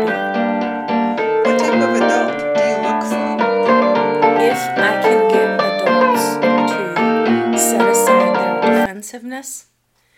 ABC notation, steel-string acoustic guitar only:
X:1
M:2/4
L:1/8
Q:1/4=109
K:none
V:1 name="Steel-string acoustic guitar"
G,, [G,_B,D] D, [G,B,D] | _E, [_B,_EG] _B,, [B,EG] | D, [A,D^F] A,, [A,DF] | G,, [G,_B,D] D, [G,B,D] |
C, [G,C_E] G,, [G,CE] | G,, [G,_B,D] D, [G,B,D] | _E, [_B,_EG] _B,, [B,EG] | G,, [G,_B,D] D, [G,B,D] |]